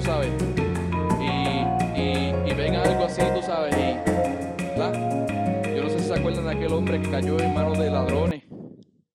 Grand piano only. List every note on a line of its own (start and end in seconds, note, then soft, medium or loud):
0.00 0.16 F#3 medium
0.00 0.16 F#4 medium
0.00 0.17 F#5 medium
0.23 0.37 D#3 medium
0.23 0.38 D#4 medium
0.23 0.38 D#5 medium
0.40 0.54 F#3 medium
0.40 0.55 F#4 medium
0.40 0.55 F#5 medium
0.58 0.86 A3 medium
0.58 0.87 A4 medium
0.58 0.87 A5 medium
0.93 1.22 D#3 medium
0.93 1.22 D#4 medium
0.93 1.22 D#5 medium
1.28 1.42 C#4 medium
1.28 1.42 C#5 medium
1.28 1.43 C#6 medium
1.46 1.60 C#3 medium
1.46 1.60 C#4 medium
1.46 1.60 C#5 medium
1.62 1.91 F3 medium
1.62 1.91 F4 medium
1.62 1.92 F5 medium
1.97 2.26 G#3 medium
1.97 2.26 G#4 medium
1.97 2.27 G#5 medium
2.32 2.61 C#3 medium
2.32 2.61 C#4 medium
2.32 2.62 C#5 medium
2.67 2.82 F#3 medium
2.67 2.82 F#4 medium
2.67 2.82 F#5 medium
2.85 2.96 F#4 medium
2.85 2.96 A#4 medium
2.85 2.96 C5 medium
3.19 3.31 F#4 medium
3.19 3.31 A#4 medium
3.19 3.31 C5 loud
3.72 3.83 D#4 loud
3.72 3.83 F4 medium
3.72 3.83 A4 medium
4.05 4.17 D#4 medium
4.05 4.17 F4 loud
4.05 4.17 A4 medium
4.23 4.38 C#3 medium
4.23 4.38 C#4 medium
4.42 4.71 F3 medium
4.42 4.71 F4 medium
4.77 5.05 G#3 medium
4.77 5.06 G#4 medium
5.11 5.40 C#3 medium
5.11 5.40 C#4 medium
5.46 5.75 F#3 medium
5.46 5.75 F#4 medium
5.81 5.96 D#3 medium
5.81 5.96 D#4 medium
5.99 6.13 F#3 medium
5.99 6.13 F#4 medium
6.15 6.44 C#4 medium
6.15 6.45 C#5 medium
6.51 6.80 G#3 medium
6.51 6.80 G#4 medium
6.86 7.01 D#4 medium
6.86 7.01 D#5 medium
7.04 7.18 D#3 medium
7.04 7.19 D#4 medium
7.22 7.51 F#3 medium
7.22 7.51 F#4 medium
7.57 7.85 A#3 medium
7.57 7.85 A#4 medium
7.92 8.21 D#3 medium
7.92 8.21 D#4 medium